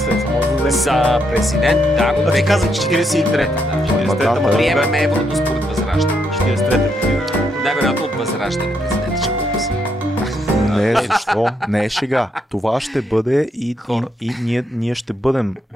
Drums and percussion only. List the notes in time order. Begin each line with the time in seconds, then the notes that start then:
0.11 high bongo, low bongo, high conga, low timbale, short guiro, maracas
0.26 high bongo, high conga, high timbale, short guiro, maracas
0.42 high bongo, high conga, high timbale, long guiro, maracas
0.58 high bongo, high conga, high timbale, maracas
0.73 high bongo, high conga, high timbale, low timbale, short guiro, maracas
0.89 high conga, short guiro, maracas
1.04 high bongo, high conga, high timbale, long guiro, maracas
1.21 high bongo, high conga, high timbale
1.36 high bongo, low bongo, high conga, high timbale, low timbale, short guiro, maracas
1.51 high bongo, high conga, short guiro, maracas
1.68 high bongo, high timbale, long guiro, maracas
1.83 high conga, high timbale
1.99 high bongo, high conga, high timbale, low timbale, short guiro, maracas
2.15 high bongo, high conga, short guiro, maracas
2.31 high bongo, high conga, high timbale, long guiro, maracas
2.47 high bongo, high conga, high timbale, maracas
2.62 high bongo, low bongo, high conga, low timbale, short guiro, maracas
2.78 high bongo, high conga, high timbale, short guiro, maracas
2.94 high bongo, high conga, high timbale, long guiro, maracas
3.10 high bongo, high conga, high timbale, maracas
3.26 high bongo, high conga, high timbale, low timbale, short guiro, maracas
3.41 high conga, short guiro, maracas
3.57 high bongo, high conga, high timbale, long guiro, maracas
3.73 high bongo, high conga, high timbale
3.89 high bongo, low bongo, high conga, high timbale, low timbale, short guiro, maracas
4.04 high bongo, high conga, short guiro, maracas
4.20 high bongo, high conga, high timbale, long guiro, maracas
4.36 high conga, high timbale
4.51 high bongo, high conga, high timbale, low timbale, short guiro, maracas
4.66 high bongo, high conga, short guiro, maracas
4.82 high bongo, high conga, high timbale, long guiro, maracas
4.98 high bongo, high conga, high timbale, maracas
5.14 high bongo, low bongo, high conga, low timbale, short guiro, maracas
5.29 high bongo, high conga, high timbale, short guiro, maracas
5.45 high bongo, high conga, high timbale, long guiro, maracas
5.62 high bongo, high conga, high timbale, maracas
5.77 high bongo, high conga, high timbale, low timbale, short guiro, maracas
5.93 high conga, short guiro, maracas
6.08 high bongo, high conga, high timbale, long guiro, maracas
6.24 high bongo, high conga, high timbale
6.39 high bongo, low bongo, high conga, high timbale, low timbale, short guiro, maracas
6.55 high bongo, high conga, short guiro, maracas
6.71 high bongo, high conga, high timbale, long guiro, maracas
7.02 high bongo, high conga, high timbale, long guiro, maracas
7.33 high bongo, high conga, high timbale, long guiro, maracas
7.81 high bongo, high conga, high timbale, long guiro, maracas
7.97 high bongo, high conga, high timbale, long guiro, maracas
8.13 high bongo, high conga, high timbale
8.28 high bongo, high conga, high timbale, low timbale, short guiro, maracas
8.44 high conga, short guiro, maracas
8.59 high bongo, high conga, high timbale, long guiro, maracas
8.75 high bongo, high conga, high timbale
8.90 high bongo, low bongo, high conga, high timbale, low timbale, short guiro, maracas
9.06 high bongo, high conga, short guiro, maracas
9.22 high bongo, high conga, high timbale, long guiro, maracas
9.38 high conga, high timbale, maracas
9.54 high bongo, high conga, high timbale, low timbale, short guiro, maracas
9.70 high bongo, high conga, short guiro, maracas
9.85 high bongo, high conga, high timbale, long guiro, maracas
10.01 high bongo, high conga, high timbale
10.17 high bongo, low bongo, high conga, low timbale, short guiro, maracas
10.33 high bongo, high conga, high timbale, short guiro, maracas
10.48 low bongo, low conga, low timbale, long guiro, maracas